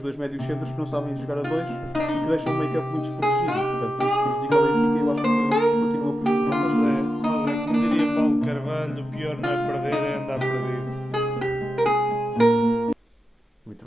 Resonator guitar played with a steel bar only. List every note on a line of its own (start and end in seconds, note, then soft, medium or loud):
1.44 1.94 F4 medium
1.95 2.02 D#4 medium
2.00 2.08 D4 soft
2.08 2.47 D#4 medium
2.46 3.22 G4 medium
3.22 3.48 G#4 medium
3.48 4.00 G4 medium
4.00 4.51 G#4 medium
4.52 5.17 A#4 medium
5.17 5.23 D5 medium
5.24 5.49 C5 medium
5.51 6.25 A#4 medium
6.26 6.49 G4 medium
6.52 7.23 F4 medium
7.24 7.45 D#4 medium
7.47 7.65 D4 medium
7.67 7.70 D#4 soft
7.74 7.90 D4 medium
7.91 7.94 C4 soft
7.99 8.19 D4 medium
9.43 9.92 F4 medium
9.92 10.41 D#4 medium
10.41 11.13 G4 medium
11.14 11.39 G#4 medium
11.41 11.84 G4 medium
11.78 11.85 A#4 medium
11.86 12.39 G#4 medium
12.40 12.93 A#4 medium